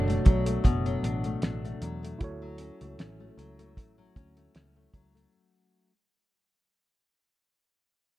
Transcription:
Already playing: picked electric bass F#1, nylon-string guitar B2 F#3 D4, tine electric piano D4 F#4 A4 C#5
0.08 nylon-string guitar A3, closed hi-hat
0.25 picked electric bass B1, nylon-string guitar F#3, kick, closed hi-hat
0.46 nylon-string guitar A3, closed hi-hat
0.64 picked electric bass F#1, nylon-string guitar B2, kick, closed hi-hat
0.86 nylon-string guitar F#3, closed hi-hat
1.03 picked electric bass A1, nylon-string guitar D4, closed hi-hat
1.24 nylon-string guitar A3, closed hi-hat
1.42 picked electric bass A1, nylon-string guitar D4, snare, closed hi-hat
1.64 nylon-string guitar A3, closed hi-hat
1.82 picked electric bass E2, nylon-string guitar F#3, closed hi-hat
2.03 nylon-string guitar A3, closed hi-hat
2.18 picked electric bass D2, tine electric piano E4 F#4 A4, kick, closed hi-hat
2.24 tine electric piano C#5
2.42 nylon-string guitar F#3
2.58 nylon-string guitar C#4, closed hi-hat
2.81 picked electric bass C#2, nylon-string guitar A3, closed hi-hat
2.99 picked electric bass A1, nylon-string guitar C#4, snare, closed hi-hat
3.20 nylon-string guitar A3
3.37 picked electric bass C#2, nylon-string guitar F#3, closed hi-hat
3.59 nylon-string guitar A3, closed hi-hat
3.77 picked electric bass A1, kick, closed hi-hat
3.98 nylon-string guitar F#3
4.16 picked electric bass D2, nylon-string guitar C#4, kick, closed hi-hat
4.37 nylon-string guitar A3, closed hi-hat
4.55 picked electric bass C#2, nylon-string guitar C#4, snare, closed hi-hat
4.76 nylon-string guitar A3
4.94 picked electric bass C#2, nylon-string guitar F#3, kick, closed hi-hat
5.15 nylon-string guitar A3, closed hi-hat

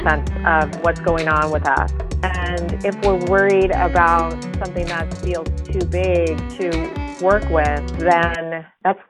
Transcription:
Already playing: analog synth pad E3 C#4 F#4 G4
0.04 fm bass C#2, cello A3
0.09 closed hi-hat
0.27 cello G3, kick, closed hi-hat
0.61 closed hi-hat, low conga
0.73 cello E3, closed hi-hat, high bongo
0.75 high bongo
0.78 high bongo
0.80 high bongo
0.82 kick, closed hi-hat, high bongo, low conga
0.96 closed hi-hat
1.08 fm bass E1, closed hi-hat
1.19 clap, closed hi-hat
1.31 kick, high bongo
1.36 closed hi-hat
1.42 closed hi-hat, low conga
1.44 closed hi-hat
1.47 closed hi-hat
1.49 closed hi-hat
1.51 fm bass E2, closed hi-hat
1.65 closed hi-hat
1.77 fm bass C#2, closed hi-hat
1.88 closed hi-hat
2.00 fm bass E1, high bongo
2.11 fm bass D2, analog synth pad D3 D4 B4, kick, closed hi-hat
2.23 open hi-hat
2.34 closed hi-hat, low conga
2.42 closed hi-hat, low conga
2.50 low conga
2.57 cello G3, closed hi-hat, high bongo
2.69 kick, closed hi-hat, low conga
2.81 open hi-hat
2.88 cello A3, closed hi-hat
3.04 fm bass A1, cello B3, clap, closed hi-hat
3.21 closed hi-hat
3.27 kick, closed hi-hat, high bongo
3.38 closed hi-hat
3.50 closed hi-hat
3.61 fm bass D1, closed hi-hat
3.73 fm bass B1, cello C#4, closed hi-hat
3.84 high bongo
3.96 cello B3, kick, closed hi-hat
4.07 open hi-hat
4.19 closed hi-hat, low conga
4.31 closed hi-hat
4.42 cello F#3, closed hi-hat
4.54 kick, closed hi-hat, low conga
4.65 closed hi-hat
4.77 fm bass D1, closed hi-hat
4.80 closed hi-hat
4.83 closed hi-hat
4.85 clap, closed hi-hat
4.88 closed hi-hat
4.94 closed hi-hat
4.97 closed hi-hat
5.00 kick, closed hi-hat
5.11 closed hi-hat, high bongo, low conga
5.15 closed hi-hat
5.19 fm bass D2, closed hi-hat
5.23 closed hi-hat
5.27 closed hi-hat
5.31 closed hi-hat
5.34 closed hi-hat
5.46 fm bass D2, kick, closed hi-hat
5.58 closed hi-hat
5.65 fm bass D2, closed hi-hat
5.73 closed hi-hat
5.81 fm bass E2, analog synth pad E3 C#4 G4, kick, closed hi-hat
5.92 open hi-hat
6.04 closed hi-hat, low conga
6.15 closed hi-hat, high bongo
6.27 cello B3, closed hi-hat
6.38 kick, closed hi-hat, low conga
6.50 open hi-hat
6.57 cello C#4, closed hi-hat
6.73 fm bass B1, cello E4, clap, closed hi-hat
6.84 closed hi-hat, high bongo
6.96 cello D4, kick
7.08 closed hi-hat
7.10 closed hi-hat
7.12 closed hi-hat
7.14 closed hi-hat
7.17 cello C#4, closed hi-hat
7.19 closed hi-hat
7.31 fm bass E1, closed hi-hat
7.42 fm bass C#2, closed hi-hat, high bongo
7.65 cello B3, kick, closed hi-hat
7.77 closed hi-hat
7.88 closed hi-hat
7.94 cello C#4, low conga
8.00 closed hi-hat
8.11 cello B3, closed hi-hat
8.23 kick, closed hi-hat, low conga

